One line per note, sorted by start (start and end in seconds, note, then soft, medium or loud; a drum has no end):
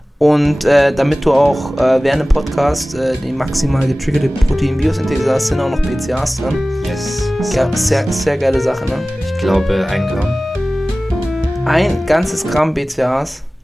0.43 1.45 F2 soft
0.43 1.45 F3 soft
0.43 1.45 G3 soft
0.43 1.46 E4 soft
0.43 kick soft
0.43 ride soft
0.48 1.47 A4 soft
0.66 ride soft
0.78 kick soft
0.78 hi-hat pedal soft
0.78 ride soft
0.99 1.45 C3 soft
0.99 1.46 D4 soft
0.99 1.47 F4 soft
0.99 ride soft
1.12 kick soft
1.12 hi-hat pedal soft
1.12 ride medium
1.33 snare soft
1.42 2.45 A2 medium
1.42 2.46 E3 soft
1.42 ride soft
1.46 2.32 G3 medium
1.46 kick soft
1.50 2.49 C#4 soft
1.50 2.35 A4 medium
1.79 kick soft
1.79 ride soft
2.13 kick soft
2.13 hi-hat pedal soft
2.13 ride medium
2.34 2.46 G3 soft
2.34 2.47 A3 soft
2.34 2.47 E4 soft
2.34 2.48 A4 soft
2.34 ride soft
2.44 3.46 D2 soft
2.44 3.47 D3 soft
2.44 kick soft
2.44 ride medium
2.49 3.49 F3 soft
2.49 3.50 C4 soft
2.54 3.51 E4 soft
2.68 kick soft
2.80 kick soft
2.80 hi-hat pedal soft
2.80 ride soft
3.14 kick soft
3.14 hi-hat pedal soft
3.14 ride medium
3.44 4.47 F#2 soft
3.44 4.12 C#3 soft
3.48 4.14 A#3 soft
3.48 4.50 C4 soft
3.48 kick soft
3.48 ride medium
3.54 4.52 E4 medium
3.69 kick soft
3.81 kick soft
3.81 hi-hat pedal soft
3.81 ride medium
4.02 ride soft
4.14 4.48 C#3 soft
4.14 4.49 F#3 soft
4.14 4.49 A#3 soft
4.14 4.49 D#4 soft
4.14 kick soft
4.14 hi-hat pedal soft
4.14 ride medium
4.36 snare soft
4.36 ride soft
4.48 4.81 F2 medium
4.48 4.82 G4 medium
4.48 kick soft
4.48 ride medium
4.80 5.15 G2 medium
4.80 4.87 G#4 medium
4.80 kick soft
4.80 hi-hat pedal soft
4.80 ride medium
4.85 5.17 A4 medium
5.03 5.15 G3 medium
5.03 5.15 A3 soft
5.03 5.15 C4 soft
5.03 5.16 E4 medium
5.03 ride soft
5.15 5.48 A2 medium
5.15 kick soft
5.15 hi-hat pedal medium
5.15 ride medium
5.19 5.53 A4 medium
5.37 ride soft
5.49 5.82 F#2 medium
5.49 5.75 F4 medium
5.49 kick soft
5.49 ride soft
5.74 6.06 D#4 medium
5.83 6.16 D#2 medium
5.83 6.02 F#3 soft
5.83 6.03 A3 soft
5.83 6.03 C#4 soft
5.83 6.03 D#4 soft
5.83 kick soft
5.83 hi-hat pedal soft
5.83 ride medium
6.17 6.50 B1 medium
6.17 kick soft
6.17 hi-hat pedal soft
6.17 ride medium
6.38 6.49 F3 medium
6.38 6.50 G#3 medium
6.38 6.50 C4 medium
6.38 6.50 F4 medium
6.38 snare soft
6.38 ride soft
6.50 6.83 C#2 medium
6.50 6.90 G4 medium
6.50 kick soft
6.50 ride medium
6.83 7.17 A#1 medium
6.83 7.02 F3 medium
6.83 7.02 G#3 medium
6.83 7.03 C4 soft
6.83 7.03 D#4 medium
6.83 kick soft
6.83 hi-hat pedal medium
6.83 ride medium
6.88 7.20 G#4 medium
7.06 snare soft
7.06 ride soft
7.18 7.38 G#1 medium
7.18 7.53 G#4 loud
7.18 kick soft
7.18 hi-hat pedal medium
7.18 ride medium
7.38 7.50 F#3 medium
7.38 7.51 A3 medium
7.38 7.51 D#4 medium
7.38 7.51 G#4 medium
7.38 muted upright bass stroke soft
7.51 7.84 B1 medium
7.51 7.76 F4 medium
7.51 kick soft
7.51 ride soft
7.73 8.07 D#4 medium
7.73 snare medium
7.73 ride medium
7.85 8.18 G#2 medium
7.85 hi-hat pedal medium
8.07 8.18 F#3 medium
8.07 8.18 A3 medium
8.07 8.18 D#4 medium
8.07 8.18 F4 medium
8.07 snare soft
8.07 ride soft
8.19 8.52 F#2 medium
8.19 kick soft
8.19 hi-hat pedal soft
8.19 ride medium
8.40 ride soft
8.53 8.86 A#2 medium
8.53 8.90 A#4 medium
8.53 kick soft
8.53 ride medium
8.87 9.19 A2 medium
8.87 9.16 C5 medium
8.87 kick soft
8.87 hi-hat pedal medium
8.87 ride medium
9.08 ride medium
9.17 9.53 F2 medium
9.17 9.24 B4 medium
9.17 kick soft
9.17 hi-hat pedal medium
9.23 9.57 C5 medium
9.42 9.53 G3 medium
9.42 9.53 A#3 medium
9.42 9.53 C#4 medium
9.42 9.54 F4 medium
9.42 ride soft
9.54 9.87 D#2 medium
9.54 9.85 C#5 medium
9.54 kick soft
9.54 ride soft
9.84 9.91 D5 medium
9.88 10.21 C#2 medium
9.88 10.15 D#5 medium
9.88 kick soft
9.88 hi-hat pedal soft
9.88 ride medium
10.09 10.20 G3 medium
10.09 10.21 A#3 medium
10.09 10.21 C#4 medium
10.09 10.21 F4 medium
10.09 ride soft
10.16 10.24 D5 medium
10.22 10.54 F2 medium
10.22 10.58 D#5 loud
10.22 kick soft
10.22 ride medium
10.55 10.88 F1 medium
10.55 10.92 G4 medium
10.55 kick soft
10.55 ride medium
10.89 11.21 A1 medium
10.89 11.10 A4 medium
10.89 kick soft
10.89 snare soft
10.89 hi-hat pedal medium
10.89 ride medium
11.10 11.22 G3 medium
11.10 11.22 A3 medium
11.10 11.22 C4 soft
11.10 11.22 E4 medium
11.10 11.26 F4 medium
11.10 kick medium
11.10 ride soft
11.22 11.55 A#1 medium
11.22 11.48 E4 medium
11.22 kick soft
11.22 hi-hat pedal medium
11.22 ride medium
11.43 12.24 F4 medium
11.43 kick medium
11.43 ride medium
11.55 11.88 C2 medium
11.89 12.09 E2 medium
11.89 kick soft
11.89 hi-hat pedal medium
11.89 ride medium
12.10 muted upright bass stroke soft
12.23 12.43 G4 medium
12.23 kick soft
12.23 ride medium
12.44 12.55 A#2 medium
12.44 12.56 F3 medium
12.44 12.56 A3 medium
12.44 12.56 C4 medium
12.44 12.56 D4 medium
12.44 12.59 F4 medium
12.44 snare soft